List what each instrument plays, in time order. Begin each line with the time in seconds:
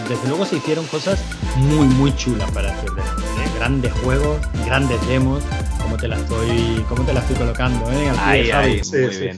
Already playing: supersaw synth D3 D4 F4 C5 F5, grand piano A3 D4 E4 F4 C5, riser
0.06 flute C6, snare, closed hi-hat, high woodblock
0.13 grand piano A3 D4 E4 F4, snare, open hi-hat
0.17 grand piano C5
0.25 supersaw synth D3 D4 F4 C5 E5, flute A5, snare
0.34 snare, closed hi-hat, reverse cymbal
0.45 snare
0.53 flute C6, snare, closed hi-hat, high woodblock
0.64 supersaw synth D3 D4 F4 C5 E5, snare
0.84 snare
0.92 snare
1.03 snare
1.12 808-style bass A1, supersaw synth A3 E4 B4 C5 G5, synth pluck G5, kick, closed hi-hat, crash, downlifter
1.31 closed hi-hat, high woodblock
1.42 808-style bass A1, supersaw synth A3 E4 B4 C5 A5, synth pluck A5, snare
1.51 flute A5, closed hi-hat
1.62 closed hi-hat
1.70 flute C6, open hi-hat
1.81 808-style bass A1, supersaw synth A3 E4 B4 C5 G5, synth pluck G5
1.90 snare, closed hi-hat
2.09 808-style bass A1, supersaw synth A3 E4 B4 C5 E5, synth pluck E5, kick, closed hi-hat
2.29 closed hi-hat
2.40 808-style bass A1, supersaw synth A3 E4 B4 C5 B5, synth pluck B5
2.48 kick, closed hi-hat
2.54 closed hi-hat
2.59 closed hi-hat
2.64 closed hi-hat
2.68 808-style bass A1, supersaw synth A3 E4 B4 C5 G5, synth pluck G5, closed hi-hat
2.87 flute D6, closed hi-hat, high woodblock
2.98 808-style bass A1, supersaw synth A3 E4 B4 C5 A5, synth pluck A5, flute D6
3.07 flute E6, closed hi-hat
3.18 snare, closed hi-hat
3.26 flute C6, open hi-hat
3.37 808-style bass A1, supersaw synth A3 E4 B4 C5 G5, synth pluck G5
3.46 snare, closed hi-hat
3.65 808-style bass A1, supersaw synth A3 E4 B4 C5 E5, synth pluck E5, kick, closed hi-hat, high woodblock
3.85 kick, closed hi-hat, high woodblock
3.96 808-style bass A1, supersaw synth A3 E4 B4 C5 B5, synth pluck B5
4.04 kick, closed hi-hat
4.10 closed hi-hat
4.15 closed hi-hat
4.19 closed hi-hat
4.24 808-style bass D2, supersaw synth D3 D4 F4 C5 E5, synth pluck E5, kick, closed hi-hat
4.43 closed hi-hat, high woodblock
4.54 808-style bass D2, supersaw synth D3 D4 F4 C5 F5, synth pluck F5, snare
4.63 flute A5, closed hi-hat
4.74 closed hi-hat
4.82 flute C6, open hi-hat
4.93 808-style bass D2, supersaw synth D3 D4 F4 C5 E5, synth pluck E5
5.02 snare, closed hi-hat
5.21 808-style bass D2, supersaw synth D3 D4 F4 C5 D5, synth pluck D5, kick, closed hi-hat
5.41 closed hi-hat
5.51 808-style bass D2, supersaw synth D3 D4 F4 C5 G5, synth pluck G5
5.60 kick, closed hi-hat
5.66 closed hi-hat
5.71 flute A5, closed hi-hat
5.75 closed hi-hat
5.79 808-style bass D2, supersaw synth D3 D4 F4 C5 E5, synth pluck E5, flute A5, closed hi-hat
5.99 closed hi-hat, high woodblock
6.10 808-style bass D2, supersaw synth D3 D4 F4 C5 F5, synth pluck F5
6.19 closed hi-hat
6.29 flute C6, snare, closed hi-hat
6.38 open hi-hat
6.49 808-style bass D2, supersaw synth D3 D4 F4 C5 E5, synth pluck E5, flute A5
6.58 snare, closed hi-hat
6.77 808-style bass D2, supersaw synth D3 D4 F4 C5 D5, synth pluck D5, flute C6, kick, closed hi-hat, high woodblock
6.96 kick, closed hi-hat, high woodblock
7.07 808-style bass D2, supersaw synth D3 D4 F4 C5 G5, synth pluck G5
7.16 kick, closed hi-hat
7.21 closed hi-hat
7.27 closed hi-hat
7.31 closed hi-hat
7.35 808-style bass G1, supersaw synth G3 D4 A4 B4 F5, synth pluck F5, kick, closed hi-hat
7.55 closed hi-hat, high woodblock
7.66 808-style bass G1, supersaw synth G3 D4 A4 B4 G5, synth pluck G5, snare
7.74 flute A5, closed hi-hat
7.85 closed hi-hat
7.94 flute B5, open hi-hat
8.05 808-style bass G1, supersaw synth G3 D4 A4 B4 F5, synth pluck F5
8.13 snare, closed hi-hat
8.33 808-style bass G1, supersaw synth G3 D4 A4 B4 E5, synth pluck E5, kick, closed hi-hat
8.52 closed hi-hat
8.63 808-style bass G1, supersaw synth G3 D4 A4 B4 A5, synth pluck A5
8.72 kick, closed hi-hat
8.77 closed hi-hat